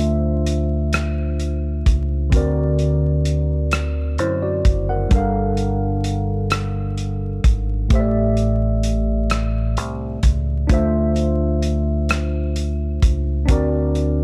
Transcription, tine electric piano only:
Already playing: A3 D4 F4 C5 E5
2.30 D3 C4 F#4
2.35 A#4 D5
4.20 E4 C5
4.42 F#4 D5
4.89 A#4 F#5
5.09 G3 D4 A4
5.14 A#4 F5
7.89 A2 A3 G4
7.93 C5 E5
8.00 D5
10.67 A3 D4 F4
10.72 C5 E5
13.46 C4 D4 F#4
13.51 A#4 D5

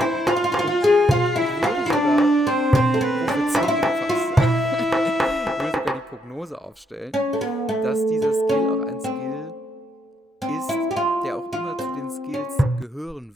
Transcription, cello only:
0.00 E4
0.28 F4
1.09 F4
1.38 E4
1.64 F4
1.91 D4
2.74 C4
3.28 D4
3.56 E4
3.70 E4
4.38 E4

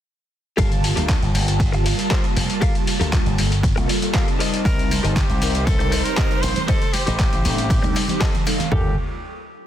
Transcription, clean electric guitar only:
0.57 G4 A4 A#4 F5
0.83 muted clean electric guitar stroke
0.96 G4 A4 A#4 F5
1.21 muted clean electric guitar stroke
1.59 muted clean electric guitar stroke
1.72 muted clean electric guitar stroke
1.85 muted clean electric guitar stroke
1.98 muted clean electric guitar stroke
2.10 G4 A4 A#4 C5
2.36 muted clean electric guitar stroke
2.61 G4 A4 A#4 F5
2.87 muted clean electric guitar stroke
2.99 G4 A4 A#4 F5
3.25 muted clean electric guitar stroke
3.63 muted clean electric guitar stroke
3.76 muted clean electric guitar stroke
3.88 muted clean electric guitar stroke
4.02 muted clean electric guitar stroke
4.14 G4 A4 A#4 F5
4.39 G4 A#4 C5 D#5
4.90 muted clean electric guitar stroke
5.03 G4 A#4 C5 D#5
5.28 muted clean electric guitar stroke
5.66 muted clean electric guitar stroke
5.79 muted clean electric guitar stroke
5.92 muted clean electric guitar stroke
6.05 muted clean electric guitar stroke
6.17 G4 A#4 C5 D#5
6.42 muted clean electric guitar stroke
6.68 G4 A4 C5 D#5
6.93 muted clean electric guitar stroke
7.06 G4 A4 C5 D#5
7.32 muted clean electric guitar stroke
7.69 muted clean electric guitar stroke
7.82 muted clean electric guitar stroke
7.95 muted clean electric guitar stroke
8.08 muted clean electric guitar stroke
8.20 G4 A4 C5 D#5 A5
8.46 F5, muted clean electric guitar stroke
8.71 A4 A#4 F5

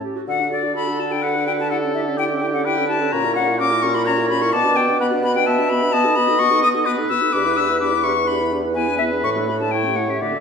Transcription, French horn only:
0.28 F#4
0.40 D4
0.52 F#4
0.64 D4
0.77 F#4
0.89 D4
1.01 F#4
1.13 D4
1.25 F#4
1.37 D4
1.49 F#4
1.60 D4
1.72 E4
1.84 C#4
1.95 E4
2.08 C#4
2.19 E4
2.31 C#4
2.43 E4
2.54 C#4
2.67 E4
2.79 C#4
2.90 E4
3.02 C#4
3.13 C#4
3.25 E4
3.37 C#4
3.48 E4
3.60 C#4
3.72 E4
3.83 C#4
3.95 E4
4.07 C#4
4.18 E4
4.30 C#4
4.42 E4
4.54 B3
4.65 D4
4.77 B3
4.89 D4
5.02 B3
5.13 D4
5.25 B3
5.36 D4
5.48 B3
5.60 D4
5.72 B3
5.83 D4
5.94 B3
6.06 D#4
6.17 B3
6.29 D#4
6.40 B3
6.52 D#4
6.64 B3
6.75 D#4
6.88 B3
6.99 D#4
7.11 B3
7.22 D#4
7.33 D4
7.46 E4
7.58 D4
7.69 E4
7.81 D4
7.93 E4
8.05 D4
8.17 E4
8.28 D4
8.41 E4
8.52 D4
8.64 E4
8.76 B3
8.88 D4
9.01 B3
9.12 D4
9.25 A3
9.36 D4
9.48 A3
9.61 D4
9.72 A3
9.85 C#4
9.96 A3
10.08 C#4
10.21 A3
10.34 D4

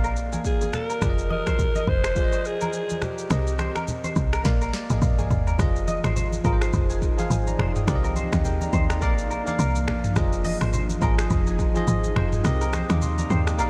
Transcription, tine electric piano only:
Already playing: A#3 A#4 D5 F5
1.01 F3 F4 G#4 D5
1.10 D#5
2.15 F3 F4 G#4 D5
2.24 D#5
3.29 C4 G4 A#4 D#5
4.44 A#3 A#4 D5 F5
4.74 D5
4.90 D#5
5.02 F5
5.19 G#5
5.58 F3 F4 G#4 D#5
6.44 F3 F4 G#4 A#4
6.53 C5
7.17 F3 F4 G#4 F5
7.31 C5 G#5
7.47 D5 A#5
7.59 D#5 C6
7.76 G5 D#6
7.86 C4 G4 A#4 D5
7.95 D#5
8.16 G4 D#5
8.33 F5
8.45 A#4 G5
8.61 D5 A#5
8.73 D#5 C6
8.90 D5 A#5
9.01 A#3 A#4 D5 F5
9.46 A#3 A#4 D5 F5
10.15 F3 F4 G#4 D#5
11.01 F3 F4 G#4 D#5
11.74 F3 F4 G#4 D#5
12.43 C4 G4 A#4 D#5
12.90 F5 D6
13.02 D#5 C6
13.19 D5 A#5
13.31 A#4 G5
13.47 G4 D#5
13.58 A#3 A#4 D5 F5

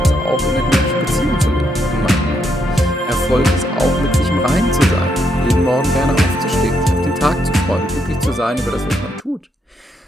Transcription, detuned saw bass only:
0.05 D2
0.39 D1
0.56 D1
0.73 D2
1.07 D1
1.24 D1
1.41 D2
1.75 D1
1.92 D1
2.09 D2
2.44 D1
2.61 D1
2.78 F2
3.12 F1
3.29 F1
3.46 F2
3.80 F1
3.97 F1
4.14 F2
4.48 F1
4.65 F1
4.82 F2
5.16 F1
5.33 F1
5.50 F2
5.84 F1
6.01 F1
6.18 F2
6.53 F1
6.70 F1
6.87 F2
7.21 F1
7.38 F1
7.55 F2
7.89 F1
8.06 F1
8.23 G2
8.57 G1
8.74 G1
8.91 G2

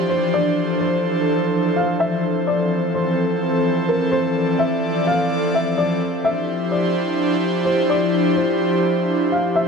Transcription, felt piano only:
0.10 C5
0.34 D5
0.80 C5
1.76 F5
2.00 E5
2.47 D5
2.95 C5
3.89 A#4
4.12 C5
4.59 E5
5.07 F5
5.55 E5
5.78 D5
6.25 E5
6.72 D5
7.65 C5
7.89 D5
8.36 C5
9.32 F5
9.56 E5

